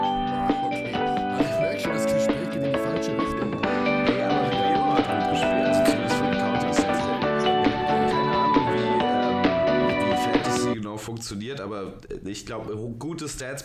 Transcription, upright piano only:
<<
  \new Staff \with { instrumentName = "Upright piano" } { \time 4/4 \key g \lydian \tempo 4 = 134 <b g' d''>4 r4 <b g' a' b'>4. r8 | <a e' b' cis''>4. r8 <a e' cis''>4. r8 | <a b d' g' d''>4 r8 <b d' g' d''>4~ <b d' g' d''>16 r8 <b d' g' e''>8 r16 | <b d' g' b'>4 r8 <b d' g' b'>4~ <b d' g' b'>16 r8 <b d' g' d''>8 r16 |
<a d' fis' d''>4 r8 <a d' fis' a'>4~ <a d' fis' a'>16 r8 <a d' fis' cis''>8 r16 | <b d' fis' d''>4 r8 <b d' fis' d''>4~ <b d' fis' d''>16 r8 <b d' fis' d''>8 r16 | }
  \new Staff \with { instrumentName = "Upright piano" } { \clef bass \time 4/4 \key g \lydian g,4 r2. | a,4. r4. cis'''4 | g,4. r2 r8 | g,4. r4 fis''8 g''8 b''8 |
d4. r2 r8 | b,4. r2 r8 | }
>>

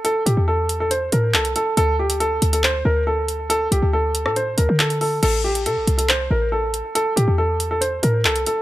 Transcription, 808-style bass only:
\new Staff \with { instrumentName = "808-style bass" } { \clef bass \time 4/4 \key a \phrygian \tempo 4 = 139 r8 a,16 e,4.~ e,16 a,8 c,8 r8 | d,4. d,4 d,4.~ | d,8 c,16 d,4 a,8. d,16 d4~ d16 | a,,4 c16 a,,16 c,4 a,,4~ a,,16 r16 |
r8 a,16 e,4.~ e,16 a,8 c,8 r8 | }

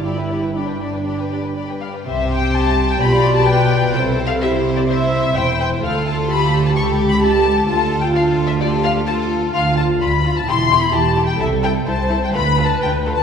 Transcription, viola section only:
\new Staff \with { instrumentName = "Viola section" } { \time 4/4 \key c \major \tempo 4 = 128 e'4 d'2~ d'8 r8 | r2 g'4 b'4 | a'4 g'4 e''4 c''4 | a'4 g'2. |
f'2 g'4 f'4~ | f'2 e'4 g'4 | a'4 c''4 b'2 | }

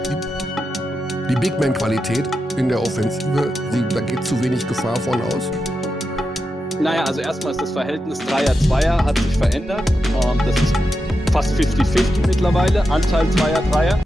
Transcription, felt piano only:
\new Staff \with { instrumentName = "Felt piano" } { \clef bass \time 4/4 \key fis \minor \tempo 4 = 171 fis8 r8 fis8 cis'8 fis,8 fis'8 fis8 r8 | fis8 cis'8 fis,8 fis'8 fis8 fis'8 fis8 r8 | fis,8 fis'8 fis8 r8 fis8 cis'8 fis,8 fis'8 | fis8 r8 fis8 cis'8 fis,8 fis'8 fis8 r8 |
fis8 cis'8 fis,8 fis'8 fis8 r8 fis8 cis'8 | fis,8 fis'8 fis8 r8 fis8 r8 fis'8 a8 | r8 fis4 a8 r8 a4 fis8~ | fis8 a8 r8 a4 fis4 a8 |
r8 a4 fis4 a8 r8 a8~ | a8 fis4 a8 r8 fis'8 fis8 r8 | }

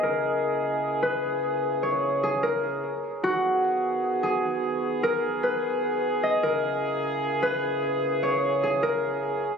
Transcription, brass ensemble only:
\new Staff \with { instrumentName = "Brass ensemble" } { \time 4/4 \key gis \minor \tempo 4 = 150 << { gis'1~ | gis'1 | gis'1~ | gis'1~ |
gis'1~ | gis'1 | } \\ { <cis ais e'>1~ | <cis ais e'>1 | <dis b fis'>1~ | <dis b fis'>1 |
<cis ais e'>1~ | <cis ais e'>1 | } >> }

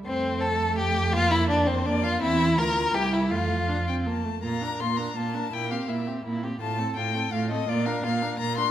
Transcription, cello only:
\new Staff \with { instrumentName = "Cello" } { \clef bass \time 3/4 \key f \major \tempo 4 = 166 f,2.~ | f,2. | e,4 d,4 c,4 | f,2~ f,8 r8 |
\key bes \major bes,4 bes,4 bes,4 | bes,4 bes,4 bes,4 | a,4 a,4 a,4 | bes,4 bes,4 bes,4 | }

